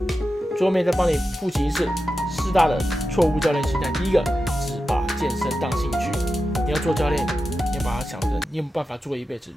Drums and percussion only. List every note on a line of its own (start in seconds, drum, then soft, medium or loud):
0.09 kick loud
0.09 snare medium
0.93 kick loud
0.93 closed hi-hat medium
0.93 crash loud
1.13 kick medium
1.13 open hi-hat medium
1.34 closed hi-hat medium
1.55 kick loud
1.55 closed hi-hat medium
1.76 clap loud
1.76 closed hi-hat medium
1.97 closed hi-hat medium
2.18 closed hi-hat medium
2.38 kick loud
2.38 closed hi-hat medium
2.59 closed hi-hat medium
2.80 kick medium
2.80 open hi-hat medium
2.91 clap medium
3.01 closed hi-hat medium
3.22 kick loud
3.22 closed hi-hat medium
3.43 clap loud
3.43 closed hi-hat medium
3.63 kick loud
3.63 closed hi-hat medium
3.84 closed hi-hat medium
3.95 kick medium
3.95 clap medium
4.05 closed hi-hat medium
4.26 kick loud
4.26 closed hi-hat medium
4.47 kick medium
4.47 open hi-hat medium
4.68 closed hi-hat medium
4.88 kick medium
4.88 closed hi-hat medium
5.09 clap loud
5.09 closed hi-hat medium
5.30 closed hi-hat medium
5.51 closed hi-hat medium
5.72 kick loud
5.72 closed hi-hat medium
5.93 closed hi-hat medium
6.13 kick medium
6.13 closed hi-hat medium
6.13 open hi-hat medium
6.20 closed hi-hat medium
6.27 closed hi-hat medium
6.34 closed hi-hat medium
6.55 kick loud
6.55 closed hi-hat medium
6.76 clap loud
6.76 closed hi-hat medium
6.97 kick loud
6.97 closed hi-hat medium
7.18 closed hi-hat medium
7.29 kick medium
7.29 clap medium
7.38 closed hi-hat soft
7.45 closed hi-hat soft
7.52 closed hi-hat medium
7.59 kick loud
7.59 closed hi-hat medium
7.66 closed hi-hat medium
7.73 closed hi-hat medium
7.80 kick medium
7.80 open hi-hat medium
8.01 closed hi-hat medium
8.22 kick loud
8.22 closed hi-hat medium